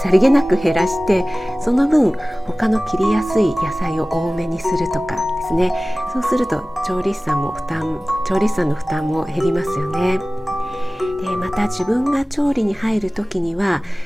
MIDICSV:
0, 0, Header, 1, 2, 480
1, 0, Start_track
1, 0, Key_signature, 2, "minor"
1, 0, Tempo, 551471
1, 1167, Time_signature, 3, 2, 24, 8
1, 3575, Tempo, 530504
1, 10864, End_track
2, 0, Start_track
2, 0, Title_t, "Music box"
2, 0, Program_c, 0, 10
2, 0, Note_on_c, 0, 71, 65
2, 0, Note_on_c, 0, 74, 50
2, 0, Note_on_c, 0, 86, 103
2, 99, Note_on_c, 0, 78, 49
2, 165, Note_off_c, 0, 74, 0
2, 191, Note_off_c, 0, 86, 0
2, 196, Note_off_c, 0, 71, 0
2, 212, Note_off_c, 0, 78, 0
2, 212, Note_on_c, 0, 83, 104
2, 214, Note_on_c, 0, 64, 65
2, 333, Note_on_c, 0, 79, 48
2, 450, Note_on_c, 0, 71, 46
2, 518, Note_off_c, 0, 79, 0
2, 568, Note_on_c, 0, 76, 46
2, 637, Note_off_c, 0, 71, 0
2, 665, Note_off_c, 0, 83, 0
2, 670, Note_off_c, 0, 64, 0
2, 685, Note_off_c, 0, 76, 0
2, 686, Note_on_c, 0, 66, 55
2, 686, Note_on_c, 0, 82, 84
2, 809, Note_on_c, 0, 78, 46
2, 926, Note_on_c, 0, 73, 43
2, 999, Note_off_c, 0, 78, 0
2, 1045, Note_on_c, 0, 78, 44
2, 1119, Note_off_c, 0, 73, 0
2, 1150, Note_off_c, 0, 82, 0
2, 1155, Note_off_c, 0, 66, 0
2, 1167, Note_off_c, 0, 78, 0
2, 1169, Note_on_c, 0, 71, 50
2, 1169, Note_on_c, 0, 83, 74
2, 1291, Note_on_c, 0, 78, 41
2, 1417, Note_on_c, 0, 74, 37
2, 1488, Note_off_c, 0, 78, 0
2, 1544, Note_on_c, 0, 78, 39
2, 1613, Note_off_c, 0, 74, 0
2, 1654, Note_off_c, 0, 71, 0
2, 1665, Note_on_c, 0, 71, 41
2, 1737, Note_off_c, 0, 78, 0
2, 1788, Note_on_c, 0, 74, 38
2, 1912, Note_on_c, 0, 78, 36
2, 1981, Note_off_c, 0, 74, 0
2, 2033, Note_on_c, 0, 74, 37
2, 2103, Note_off_c, 0, 78, 0
2, 2146, Note_off_c, 0, 71, 0
2, 2156, Note_on_c, 0, 71, 41
2, 2224, Note_off_c, 0, 74, 0
2, 2278, Note_on_c, 0, 78, 36
2, 2358, Note_off_c, 0, 83, 0
2, 2396, Note_on_c, 0, 86, 75
2, 2398, Note_on_c, 0, 74, 36
2, 2469, Note_off_c, 0, 78, 0
2, 2518, Note_on_c, 0, 78, 40
2, 2588, Note_off_c, 0, 74, 0
2, 2622, Note_off_c, 0, 71, 0
2, 2625, Note_off_c, 0, 86, 0
2, 2634, Note_off_c, 0, 78, 0
2, 2637, Note_on_c, 0, 64, 52
2, 2639, Note_on_c, 0, 85, 85
2, 2862, Note_off_c, 0, 85, 0
2, 2871, Note_on_c, 0, 76, 40
2, 2873, Note_on_c, 0, 83, 78
2, 3096, Note_off_c, 0, 83, 0
2, 3104, Note_on_c, 0, 73, 43
2, 3105, Note_on_c, 0, 85, 85
2, 3246, Note_off_c, 0, 76, 0
2, 3341, Note_on_c, 0, 79, 43
2, 3481, Note_off_c, 0, 73, 0
2, 3556, Note_off_c, 0, 85, 0
2, 3575, Note_on_c, 0, 76, 41
2, 3577, Note_on_c, 0, 83, 79
2, 3721, Note_off_c, 0, 79, 0
2, 3819, Note_on_c, 0, 73, 44
2, 3963, Note_off_c, 0, 76, 0
2, 4025, Note_off_c, 0, 64, 0
2, 4041, Note_off_c, 0, 83, 0
2, 4060, Note_off_c, 0, 73, 0
2, 4060, Note_on_c, 0, 66, 56
2, 4060, Note_on_c, 0, 82, 85
2, 4290, Note_off_c, 0, 82, 0
2, 4300, Note_on_c, 0, 83, 76
2, 4302, Note_on_c, 0, 76, 43
2, 4529, Note_off_c, 0, 83, 0
2, 4540, Note_on_c, 0, 73, 44
2, 4541, Note_on_c, 0, 82, 88
2, 4682, Note_off_c, 0, 76, 0
2, 4779, Note_on_c, 0, 78, 43
2, 4921, Note_off_c, 0, 73, 0
2, 4998, Note_off_c, 0, 82, 0
2, 5003, Note_off_c, 0, 78, 0
2, 5014, Note_on_c, 0, 76, 46
2, 5014, Note_on_c, 0, 78, 81
2, 5246, Note_off_c, 0, 78, 0
2, 5256, Note_on_c, 0, 73, 46
2, 5256, Note_on_c, 0, 86, 89
2, 5401, Note_off_c, 0, 76, 0
2, 5463, Note_off_c, 0, 66, 0
2, 5488, Note_off_c, 0, 86, 0
2, 5498, Note_off_c, 0, 73, 0
2, 5498, Note_on_c, 0, 85, 80
2, 5499, Note_on_c, 0, 71, 54
2, 5728, Note_off_c, 0, 85, 0
2, 5737, Note_on_c, 0, 74, 45
2, 5737, Note_on_c, 0, 83, 88
2, 5966, Note_off_c, 0, 83, 0
2, 5977, Note_on_c, 0, 78, 51
2, 5977, Note_on_c, 0, 86, 103
2, 6118, Note_off_c, 0, 74, 0
2, 6215, Note_on_c, 0, 74, 48
2, 6358, Note_off_c, 0, 78, 0
2, 6434, Note_off_c, 0, 86, 0
2, 6454, Note_on_c, 0, 78, 51
2, 6454, Note_on_c, 0, 85, 97
2, 6596, Note_off_c, 0, 74, 0
2, 6693, Note_on_c, 0, 74, 52
2, 6834, Note_off_c, 0, 78, 0
2, 6893, Note_off_c, 0, 71, 0
2, 6911, Note_off_c, 0, 85, 0
2, 6930, Note_off_c, 0, 74, 0
2, 6930, Note_on_c, 0, 71, 65
2, 6930, Note_on_c, 0, 83, 97
2, 7159, Note_off_c, 0, 83, 0
2, 7171, Note_on_c, 0, 73, 53
2, 7171, Note_on_c, 0, 85, 100
2, 7400, Note_off_c, 0, 85, 0
2, 7412, Note_on_c, 0, 79, 57
2, 7413, Note_on_c, 0, 83, 102
2, 7554, Note_off_c, 0, 73, 0
2, 7647, Note_on_c, 0, 73, 55
2, 7794, Note_off_c, 0, 79, 0
2, 7871, Note_off_c, 0, 83, 0
2, 7887, Note_on_c, 0, 79, 82
2, 8031, Note_off_c, 0, 73, 0
2, 8117, Note_off_c, 0, 79, 0
2, 8126, Note_on_c, 0, 73, 51
2, 8331, Note_off_c, 0, 71, 0
2, 8366, Note_off_c, 0, 73, 0
2, 8367, Note_on_c, 0, 67, 66
2, 8367, Note_on_c, 0, 88, 113
2, 8599, Note_off_c, 0, 88, 0
2, 8609, Note_on_c, 0, 71, 55
2, 8609, Note_on_c, 0, 86, 86
2, 8842, Note_off_c, 0, 86, 0
2, 8849, Note_on_c, 0, 79, 58
2, 8851, Note_on_c, 0, 88, 114
2, 8997, Note_off_c, 0, 71, 0
2, 9092, Note_on_c, 0, 71, 56
2, 9235, Note_off_c, 0, 79, 0
2, 9313, Note_off_c, 0, 88, 0
2, 9332, Note_on_c, 0, 79, 54
2, 9332, Note_on_c, 0, 86, 96
2, 9475, Note_off_c, 0, 71, 0
2, 9572, Note_on_c, 0, 71, 55
2, 9714, Note_off_c, 0, 79, 0
2, 9774, Note_off_c, 0, 67, 0
2, 9791, Note_off_c, 0, 86, 0
2, 9809, Note_on_c, 0, 88, 102
2, 9811, Note_off_c, 0, 71, 0
2, 9811, Note_on_c, 0, 66, 69
2, 10040, Note_off_c, 0, 88, 0
2, 10052, Note_on_c, 0, 74, 53
2, 10052, Note_on_c, 0, 86, 105
2, 10282, Note_off_c, 0, 86, 0
2, 10291, Note_on_c, 0, 78, 54
2, 10291, Note_on_c, 0, 88, 105
2, 10437, Note_off_c, 0, 74, 0
2, 10531, Note_on_c, 0, 81, 58
2, 10677, Note_off_c, 0, 78, 0
2, 10755, Note_off_c, 0, 88, 0
2, 10773, Note_on_c, 0, 86, 100
2, 10776, Note_on_c, 0, 74, 52
2, 10864, Note_off_c, 0, 66, 0
2, 10864, Note_off_c, 0, 74, 0
2, 10864, Note_off_c, 0, 81, 0
2, 10864, Note_off_c, 0, 86, 0
2, 10864, End_track
0, 0, End_of_file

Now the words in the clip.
げなく減らしてその分他の切りやすい野菜を多めにするとかですねそうすると調理師さんも負担調理師さんの負担も減りますよね。でまた自分が調理に入る時には